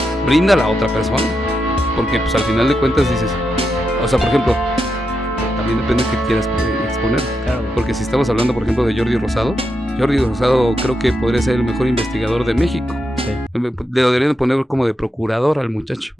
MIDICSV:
0, 0, Header, 1, 8, 480
1, 0, Start_track
1, 0, Key_signature, 3, "major"
1, 0, Tempo, 600000
1, 462, Time_signature, 4, 2, 24, 8
1, 10773, End_track
2, 0, Start_track
2, 0, Title_t, "Glockenspiel"
2, 0, Program_c, 0, 9
2, 1903, Note_on_c, 0, 88, 62
2, 2590, Note_off_c, 0, 88, 0
2, 5266, Note_on_c, 0, 93, 73
2, 6432, Note_off_c, 0, 93, 0
2, 10773, End_track
3, 0, Start_track
3, 0, Title_t, "Electric slide guitar"
3, 0, Program_c, 1, 29
3, 1927, Note_on_c, 1, 73, 80
3, 2161, Note_off_c, 1, 73, 0
3, 2169, Note_on_c, 1, 69, 96
3, 2402, Note_off_c, 1, 69, 0
3, 2409, Note_on_c, 1, 72, 100
3, 3370, Note_on_c, 1, 77, 101
3, 3384, Note_off_c, 1, 72, 0
3, 3804, Note_off_c, 1, 77, 0
3, 10773, End_track
4, 0, Start_track
4, 0, Title_t, "Ambient pad"
4, 0, Program_c, 2, 92
4, 0, Note_on_c, 2, 61, 76
4, 0, Note_on_c, 2, 69, 94
4, 0, Note_on_c, 2, 76, 80
4, 0, Note_on_c, 2, 83, 90
4, 439, Note_off_c, 2, 83, 0
4, 468, Note_on_c, 2, 85, 97
4, 2347, Note_off_c, 2, 61, 0
4, 2348, Note_off_c, 2, 76, 0
4, 2349, Note_off_c, 2, 69, 0
4, 2366, Note_off_c, 2, 85, 0
4, 2378, Note_on_c, 2, 72, 80
4, 2380, Note_on_c, 2, 77, 77
4, 2381, Note_on_c, 2, 84, 94
4, 2382, Note_on_c, 2, 69, 90
4, 4281, Note_off_c, 2, 72, 0
4, 4282, Note_off_c, 2, 77, 0
4, 4282, Note_off_c, 2, 84, 0
4, 4303, Note_on_c, 2, 73, 81
4, 4307, Note_on_c, 2, 76, 86
4, 4309, Note_on_c, 2, 85, 95
4, 6190, Note_off_c, 2, 69, 0
4, 6203, Note_off_c, 2, 73, 0
4, 6205, Note_off_c, 2, 76, 0
4, 6206, Note_off_c, 2, 85, 0
4, 6218, Note_on_c, 2, 57, 79
4, 6222, Note_on_c, 2, 61, 86
4, 6224, Note_on_c, 2, 59, 78
4, 10028, Note_off_c, 2, 57, 0
4, 10031, Note_off_c, 2, 59, 0
4, 10058, Note_on_c, 2, 65, 66
4, 10059, Note_on_c, 2, 49, 73
4, 10061, Note_on_c, 2, 68, 94
4, 10773, Note_off_c, 2, 49, 0
4, 10773, Note_off_c, 2, 61, 0
4, 10773, Note_off_c, 2, 65, 0
4, 10773, Note_off_c, 2, 68, 0
4, 10773, End_track
5, 0, Start_track
5, 0, Title_t, "Clean electric guitar"
5, 0, Program_c, 3, 27
5, 0, Note_on_c, 3, 57, 84
5, 0, Note_on_c, 3, 61, 63
5, 0, Note_on_c, 3, 64, 65
5, 0, Note_on_c, 3, 71, 65
5, 210, Note_off_c, 3, 61, 0
5, 220, Note_on_c, 3, 61, 65
5, 454, Note_off_c, 3, 71, 0
5, 455, Note_off_c, 3, 57, 0
5, 459, Note_on_c, 3, 57, 83
5, 464, Note_on_c, 3, 71, 71
5, 696, Note_off_c, 3, 61, 0
5, 706, Note_on_c, 3, 61, 64
5, 931, Note_off_c, 3, 71, 0
5, 941, Note_on_c, 3, 71, 64
5, 1170, Note_off_c, 3, 64, 0
5, 1179, Note_on_c, 3, 64, 59
5, 1410, Note_off_c, 3, 61, 0
5, 1419, Note_on_c, 3, 61, 66
5, 1653, Note_off_c, 3, 71, 0
5, 1662, Note_on_c, 3, 71, 67
5, 1892, Note_off_c, 3, 64, 0
5, 1902, Note_on_c, 3, 64, 64
5, 2133, Note_off_c, 3, 61, 0
5, 2142, Note_on_c, 3, 61, 67
5, 2382, Note_off_c, 3, 71, 0
5, 2383, Note_on_c, 3, 53, 83
5, 2386, Note_on_c, 3, 69, 77
5, 2430, Note_off_c, 3, 61, 0
5, 2430, Note_off_c, 3, 64, 0
5, 2622, Note_on_c, 3, 60, 64
5, 2858, Note_off_c, 3, 69, 0
5, 2862, Note_on_c, 3, 69, 69
5, 3101, Note_on_c, 3, 65, 64
5, 3259, Note_off_c, 3, 57, 0
5, 3343, Note_on_c, 3, 57, 62
5, 3578, Note_off_c, 3, 69, 0
5, 3581, Note_on_c, 3, 69, 68
5, 3812, Note_off_c, 3, 65, 0
5, 3822, Note_on_c, 3, 65, 66
5, 4056, Note_off_c, 3, 60, 0
5, 4066, Note_on_c, 3, 60, 64
5, 4299, Note_off_c, 3, 57, 0
5, 4302, Note_off_c, 3, 53, 0
5, 4303, Note_off_c, 3, 69, 0
5, 4303, Note_on_c, 3, 57, 88
5, 4307, Note_on_c, 3, 69, 70
5, 4350, Note_off_c, 3, 65, 0
5, 4352, Note_off_c, 3, 60, 0
5, 4541, Note_on_c, 3, 61, 57
5, 4782, Note_off_c, 3, 69, 0
5, 4785, Note_on_c, 3, 69, 70
5, 5022, Note_on_c, 3, 64, 60
5, 5261, Note_off_c, 3, 61, 0
5, 5264, Note_on_c, 3, 61, 63
5, 5501, Note_off_c, 3, 69, 0
5, 5504, Note_on_c, 3, 69, 64
5, 5740, Note_off_c, 3, 64, 0
5, 5743, Note_on_c, 3, 64, 65
5, 5978, Note_off_c, 3, 61, 0
5, 5981, Note_on_c, 3, 61, 64
5, 6220, Note_off_c, 3, 57, 0
5, 6224, Note_on_c, 3, 57, 74
5, 6458, Note_off_c, 3, 64, 0
5, 6461, Note_on_c, 3, 64, 52
5, 6703, Note_off_c, 3, 69, 0
5, 6706, Note_on_c, 3, 69, 52
5, 6937, Note_off_c, 3, 64, 0
5, 6947, Note_on_c, 3, 64, 48
5, 7178, Note_off_c, 3, 69, 0
5, 7187, Note_on_c, 3, 69, 50
5, 7414, Note_off_c, 3, 64, 0
5, 7424, Note_on_c, 3, 64, 52
5, 7666, Note_on_c, 3, 73, 56
5, 7893, Note_off_c, 3, 64, 0
5, 7902, Note_on_c, 3, 64, 45
5, 8134, Note_off_c, 3, 57, 0
5, 8143, Note_on_c, 3, 57, 69
5, 8376, Note_off_c, 3, 64, 0
5, 8386, Note_on_c, 3, 64, 47
5, 8616, Note_off_c, 3, 69, 0
5, 8626, Note_on_c, 3, 69, 54
5, 8781, Note_off_c, 3, 61, 0
5, 8855, Note_off_c, 3, 64, 0
5, 8865, Note_on_c, 3, 64, 49
5, 9097, Note_off_c, 3, 69, 0
5, 9106, Note_on_c, 3, 69, 49
5, 9334, Note_off_c, 3, 64, 0
5, 9344, Note_on_c, 3, 64, 50
5, 9580, Note_off_c, 3, 73, 0
5, 9583, Note_on_c, 3, 71, 55
5, 9705, Note_off_c, 3, 71, 0
5, 9705, Note_on_c, 3, 73, 50
5, 9817, Note_off_c, 3, 64, 0
5, 9827, Note_on_c, 3, 64, 52
5, 10063, Note_off_c, 3, 57, 0
5, 10066, Note_on_c, 3, 49, 68
5, 10111, Note_off_c, 3, 73, 0
5, 10112, Note_off_c, 3, 64, 0
5, 10112, Note_off_c, 3, 69, 0
5, 10305, Note_on_c, 3, 65, 51
5, 10541, Note_on_c, 3, 68, 54
5, 10771, Note_off_c, 3, 65, 0
5, 10773, Note_off_c, 3, 49, 0
5, 10773, Note_off_c, 3, 68, 0
5, 10773, End_track
6, 0, Start_track
6, 0, Title_t, "Overdriven electric guitar"
6, 0, Program_c, 4, 29
6, 0, Note_on_c, 4, 52, 59
6, 0, Note_on_c, 4, 59, 67
6, 0, Note_on_c, 4, 61, 61
6, 0, Note_on_c, 4, 64, 66
6, 447, Note_off_c, 4, 52, 0
6, 452, Note_on_c, 4, 45, 79
6, 459, Note_off_c, 4, 59, 0
6, 464, Note_on_c, 4, 52, 77
6, 466, Note_off_c, 4, 61, 0
6, 468, Note_on_c, 4, 59, 80
6, 471, Note_off_c, 4, 64, 0
6, 476, Note_on_c, 4, 61, 83
6, 480, Note_on_c, 4, 64, 85
6, 922, Note_off_c, 4, 52, 0
6, 932, Note_on_c, 4, 52, 70
6, 937, Note_off_c, 4, 45, 0
6, 939, Note_off_c, 4, 59, 0
6, 948, Note_on_c, 4, 59, 76
6, 949, Note_off_c, 4, 61, 0
6, 951, Note_off_c, 4, 64, 0
6, 958, Note_on_c, 4, 61, 77
6, 976, Note_on_c, 4, 64, 82
6, 1397, Note_off_c, 4, 52, 0
6, 1407, Note_on_c, 4, 52, 69
6, 1425, Note_off_c, 4, 59, 0
6, 1430, Note_off_c, 4, 61, 0
6, 1439, Note_off_c, 4, 64, 0
6, 1441, Note_on_c, 4, 59, 80
6, 1473, Note_on_c, 4, 61, 78
6, 1498, Note_on_c, 4, 64, 74
6, 2374, Note_off_c, 4, 52, 0
6, 2375, Note_on_c, 4, 41, 80
6, 2381, Note_on_c, 4, 48, 67
6, 2386, Note_on_c, 4, 53, 81
6, 2388, Note_off_c, 4, 59, 0
6, 2392, Note_on_c, 4, 57, 70
6, 2397, Note_off_c, 4, 61, 0
6, 2399, Note_off_c, 4, 64, 0
6, 2400, Note_on_c, 4, 60, 83
6, 2403, Note_on_c, 4, 65, 82
6, 2845, Note_off_c, 4, 53, 0
6, 2855, Note_on_c, 4, 53, 58
6, 2858, Note_off_c, 4, 41, 0
6, 2861, Note_off_c, 4, 48, 0
6, 2869, Note_off_c, 4, 57, 0
6, 2871, Note_off_c, 4, 60, 0
6, 2872, Note_off_c, 4, 65, 0
6, 2872, Note_on_c, 4, 57, 64
6, 2883, Note_on_c, 4, 60, 67
6, 2898, Note_on_c, 4, 65, 67
6, 3310, Note_off_c, 4, 53, 0
6, 3319, Note_on_c, 4, 53, 66
6, 3352, Note_off_c, 4, 60, 0
6, 3354, Note_off_c, 4, 57, 0
6, 3357, Note_on_c, 4, 57, 70
6, 3360, Note_off_c, 4, 65, 0
6, 3387, Note_on_c, 4, 60, 65
6, 3411, Note_on_c, 4, 65, 69
6, 4290, Note_off_c, 4, 53, 0
6, 4298, Note_on_c, 4, 45, 76
6, 4306, Note_on_c, 4, 52, 88
6, 4308, Note_off_c, 4, 57, 0
6, 4311, Note_on_c, 4, 57, 86
6, 4315, Note_off_c, 4, 60, 0
6, 4318, Note_on_c, 4, 61, 84
6, 4320, Note_off_c, 4, 65, 0
6, 4323, Note_on_c, 4, 64, 87
6, 4769, Note_off_c, 4, 52, 0
6, 4772, Note_on_c, 4, 52, 77
6, 4780, Note_off_c, 4, 45, 0
6, 4789, Note_off_c, 4, 57, 0
6, 4793, Note_on_c, 4, 57, 73
6, 4799, Note_off_c, 4, 61, 0
6, 4802, Note_on_c, 4, 61, 71
6, 4811, Note_off_c, 4, 64, 0
6, 4815, Note_on_c, 4, 64, 73
6, 5237, Note_off_c, 4, 52, 0
6, 5241, Note_on_c, 4, 52, 67
6, 5271, Note_off_c, 4, 57, 0
6, 5274, Note_on_c, 4, 57, 80
6, 5302, Note_off_c, 4, 61, 0
6, 5306, Note_on_c, 4, 61, 74
6, 5328, Note_off_c, 4, 64, 0
6, 5331, Note_on_c, 4, 64, 75
6, 6656, Note_off_c, 4, 52, 0
6, 6656, Note_off_c, 4, 57, 0
6, 6656, Note_off_c, 4, 61, 0
6, 6656, Note_off_c, 4, 64, 0
6, 10773, End_track
7, 0, Start_track
7, 0, Title_t, "Sub bass"
7, 0, Program_c, 5, 38
7, 0, Note_on_c, 5, 35, 101
7, 460, Note_on_c, 5, 33, 97
7, 472, Note_off_c, 5, 35, 0
7, 803, Note_off_c, 5, 33, 0
7, 822, Note_on_c, 5, 37, 92
7, 1164, Note_off_c, 5, 37, 0
7, 1181, Note_on_c, 5, 33, 95
7, 1523, Note_off_c, 5, 33, 0
7, 1659, Note_on_c, 5, 35, 96
7, 2349, Note_off_c, 5, 35, 0
7, 2382, Note_on_c, 5, 29, 102
7, 2724, Note_off_c, 5, 29, 0
7, 2738, Note_on_c, 5, 33, 93
7, 3101, Note_on_c, 5, 29, 109
7, 3113, Note_off_c, 5, 33, 0
7, 3443, Note_off_c, 5, 29, 0
7, 3579, Note_on_c, 5, 31, 88
7, 4268, Note_off_c, 5, 31, 0
7, 4299, Note_on_c, 5, 33, 115
7, 4642, Note_off_c, 5, 33, 0
7, 4660, Note_on_c, 5, 37, 97
7, 5003, Note_off_c, 5, 37, 0
7, 5021, Note_on_c, 5, 33, 104
7, 5363, Note_off_c, 5, 33, 0
7, 5501, Note_on_c, 5, 35, 86
7, 6189, Note_off_c, 5, 35, 0
7, 6220, Note_on_c, 5, 33, 94
7, 6563, Note_off_c, 5, 33, 0
7, 6582, Note_on_c, 5, 33, 82
7, 6924, Note_off_c, 5, 33, 0
7, 6944, Note_on_c, 5, 35, 82
7, 7399, Note_off_c, 5, 35, 0
7, 7425, Note_on_c, 5, 33, 84
7, 8111, Note_off_c, 5, 33, 0
7, 8143, Note_on_c, 5, 33, 83
7, 8484, Note_off_c, 5, 33, 0
7, 8496, Note_on_c, 5, 33, 81
7, 8841, Note_off_c, 5, 33, 0
7, 8862, Note_on_c, 5, 35, 86
7, 9318, Note_off_c, 5, 35, 0
7, 9338, Note_on_c, 5, 33, 94
7, 10028, Note_off_c, 5, 33, 0
7, 10059, Note_on_c, 5, 37, 87
7, 10402, Note_off_c, 5, 37, 0
7, 10422, Note_on_c, 5, 37, 90
7, 10764, Note_off_c, 5, 37, 0
7, 10773, End_track
8, 0, Start_track
8, 0, Title_t, "Drums"
8, 223, Note_on_c, 9, 42, 57
8, 303, Note_off_c, 9, 42, 0
8, 466, Note_on_c, 9, 42, 76
8, 546, Note_off_c, 9, 42, 0
8, 701, Note_on_c, 9, 42, 48
8, 781, Note_off_c, 9, 42, 0
8, 937, Note_on_c, 9, 38, 109
8, 937, Note_on_c, 9, 42, 69
8, 939, Note_on_c, 9, 54, 63
8, 1017, Note_off_c, 9, 38, 0
8, 1017, Note_off_c, 9, 42, 0
8, 1019, Note_off_c, 9, 54, 0
8, 1185, Note_on_c, 9, 42, 50
8, 1265, Note_off_c, 9, 42, 0
8, 1418, Note_on_c, 9, 42, 82
8, 1423, Note_on_c, 9, 36, 93
8, 1498, Note_off_c, 9, 42, 0
8, 1503, Note_off_c, 9, 36, 0
8, 1662, Note_on_c, 9, 42, 42
8, 1742, Note_off_c, 9, 42, 0
8, 1899, Note_on_c, 9, 38, 109
8, 1899, Note_on_c, 9, 54, 64
8, 1902, Note_on_c, 9, 42, 60
8, 1979, Note_off_c, 9, 38, 0
8, 1979, Note_off_c, 9, 54, 0
8, 1982, Note_off_c, 9, 42, 0
8, 2139, Note_on_c, 9, 42, 55
8, 2219, Note_off_c, 9, 42, 0
8, 2382, Note_on_c, 9, 42, 70
8, 2383, Note_on_c, 9, 36, 103
8, 2462, Note_off_c, 9, 42, 0
8, 2463, Note_off_c, 9, 36, 0
8, 2622, Note_on_c, 9, 42, 46
8, 2702, Note_off_c, 9, 42, 0
8, 2862, Note_on_c, 9, 38, 114
8, 2862, Note_on_c, 9, 42, 68
8, 2864, Note_on_c, 9, 54, 67
8, 2942, Note_off_c, 9, 38, 0
8, 2942, Note_off_c, 9, 42, 0
8, 2944, Note_off_c, 9, 54, 0
8, 3104, Note_on_c, 9, 42, 49
8, 3184, Note_off_c, 9, 42, 0
8, 3340, Note_on_c, 9, 42, 80
8, 3343, Note_on_c, 9, 36, 89
8, 3420, Note_off_c, 9, 42, 0
8, 3423, Note_off_c, 9, 36, 0
8, 3581, Note_on_c, 9, 36, 91
8, 3582, Note_on_c, 9, 42, 45
8, 3661, Note_off_c, 9, 36, 0
8, 3662, Note_off_c, 9, 42, 0
8, 3822, Note_on_c, 9, 38, 119
8, 3822, Note_on_c, 9, 54, 64
8, 3825, Note_on_c, 9, 42, 57
8, 3902, Note_off_c, 9, 38, 0
8, 3902, Note_off_c, 9, 54, 0
8, 3905, Note_off_c, 9, 42, 0
8, 4062, Note_on_c, 9, 42, 54
8, 4142, Note_off_c, 9, 42, 0
8, 4301, Note_on_c, 9, 42, 67
8, 4381, Note_off_c, 9, 42, 0
8, 4541, Note_on_c, 9, 42, 50
8, 4621, Note_off_c, 9, 42, 0
8, 4785, Note_on_c, 9, 38, 109
8, 4785, Note_on_c, 9, 42, 66
8, 4787, Note_on_c, 9, 54, 62
8, 4865, Note_off_c, 9, 38, 0
8, 4865, Note_off_c, 9, 42, 0
8, 4867, Note_off_c, 9, 54, 0
8, 5028, Note_on_c, 9, 42, 51
8, 5108, Note_off_c, 9, 42, 0
8, 5263, Note_on_c, 9, 42, 76
8, 5264, Note_on_c, 9, 36, 86
8, 5343, Note_off_c, 9, 42, 0
8, 5344, Note_off_c, 9, 36, 0
8, 5513, Note_on_c, 9, 42, 40
8, 5593, Note_off_c, 9, 42, 0
8, 5742, Note_on_c, 9, 38, 104
8, 5742, Note_on_c, 9, 54, 64
8, 5745, Note_on_c, 9, 42, 56
8, 5822, Note_off_c, 9, 38, 0
8, 5822, Note_off_c, 9, 54, 0
8, 5825, Note_off_c, 9, 42, 0
8, 5979, Note_on_c, 9, 42, 55
8, 5984, Note_on_c, 9, 36, 96
8, 6059, Note_off_c, 9, 42, 0
8, 6064, Note_off_c, 9, 36, 0
8, 6221, Note_on_c, 9, 42, 60
8, 6222, Note_on_c, 9, 36, 83
8, 6301, Note_off_c, 9, 42, 0
8, 6302, Note_off_c, 9, 36, 0
8, 6460, Note_on_c, 9, 42, 42
8, 6540, Note_off_c, 9, 42, 0
8, 6704, Note_on_c, 9, 38, 86
8, 6704, Note_on_c, 9, 42, 53
8, 6784, Note_off_c, 9, 38, 0
8, 6784, Note_off_c, 9, 42, 0
8, 6944, Note_on_c, 9, 36, 85
8, 6946, Note_on_c, 9, 42, 40
8, 7024, Note_off_c, 9, 36, 0
8, 7026, Note_off_c, 9, 42, 0
8, 7185, Note_on_c, 9, 42, 69
8, 7265, Note_off_c, 9, 42, 0
8, 7423, Note_on_c, 9, 36, 73
8, 7424, Note_on_c, 9, 42, 32
8, 7503, Note_off_c, 9, 36, 0
8, 7504, Note_off_c, 9, 42, 0
8, 7665, Note_on_c, 9, 38, 98
8, 7668, Note_on_c, 9, 42, 44
8, 7745, Note_off_c, 9, 38, 0
8, 7748, Note_off_c, 9, 42, 0
8, 7906, Note_on_c, 9, 42, 46
8, 7986, Note_off_c, 9, 42, 0
8, 8144, Note_on_c, 9, 36, 91
8, 8145, Note_on_c, 9, 42, 55
8, 8224, Note_off_c, 9, 36, 0
8, 8225, Note_off_c, 9, 42, 0
8, 8383, Note_on_c, 9, 42, 41
8, 8463, Note_off_c, 9, 42, 0
8, 8620, Note_on_c, 9, 38, 88
8, 8620, Note_on_c, 9, 42, 55
8, 8700, Note_off_c, 9, 38, 0
8, 8700, Note_off_c, 9, 42, 0
8, 8863, Note_on_c, 9, 36, 76
8, 8863, Note_on_c, 9, 42, 42
8, 8943, Note_off_c, 9, 36, 0
8, 8943, Note_off_c, 9, 42, 0
8, 9098, Note_on_c, 9, 42, 70
8, 9102, Note_on_c, 9, 36, 78
8, 9178, Note_off_c, 9, 42, 0
8, 9182, Note_off_c, 9, 36, 0
8, 9343, Note_on_c, 9, 42, 36
8, 9423, Note_off_c, 9, 42, 0
8, 9576, Note_on_c, 9, 38, 97
8, 9579, Note_on_c, 9, 42, 50
8, 9656, Note_off_c, 9, 38, 0
8, 9659, Note_off_c, 9, 42, 0
8, 9814, Note_on_c, 9, 42, 46
8, 9894, Note_off_c, 9, 42, 0
8, 10060, Note_on_c, 9, 42, 59
8, 10061, Note_on_c, 9, 36, 88
8, 10140, Note_off_c, 9, 42, 0
8, 10141, Note_off_c, 9, 36, 0
8, 10305, Note_on_c, 9, 42, 39
8, 10385, Note_off_c, 9, 42, 0
8, 10544, Note_on_c, 9, 38, 85
8, 10544, Note_on_c, 9, 42, 53
8, 10624, Note_off_c, 9, 38, 0
8, 10624, Note_off_c, 9, 42, 0
8, 10773, End_track
0, 0, End_of_file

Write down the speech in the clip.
brinda a la otra persona. Porque pues al final de cuentas dices, o sea, por ejemplo, también depende de qué quieras eh, exponer. Claro. Porque si estamos hablando, por ejemplo, de Jordi Rosado, Jordi Rosado creo que podría ser el mejor investigador de México. Sí. Le deberían poner como de procurador al muchacho.